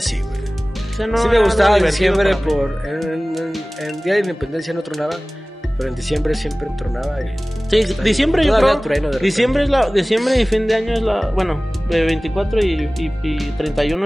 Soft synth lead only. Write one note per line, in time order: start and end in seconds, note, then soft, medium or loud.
0.06 0.77 G4 loud
0.76 1.47 D#5 loud
1.45 1.99 C5 loud
1.98 2.49 D5 loud
2.50 2.86 D#5 loud
2.85 4.94 F5 loud
5.64 6.35 E5 loud
6.34 7.05 G5 loud
7.03 7.75 E5 loud
7.73 8.10 D5 loud
8.08 9.47 E5 loud
11.22 11.93 D#5 loud
11.92 12.63 G5 loud
12.61 13.95 F5 loud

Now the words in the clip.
sí, güey. O sea, no sí me gustaba diciembre por... En, en- en Día de Independencia no tronaba, pero en diciembre siempre tronaba y... Sí, diciembre yo creo. diciembre es la, diciembre y fin de año es la, bueno, eh, 24 y, y, y 31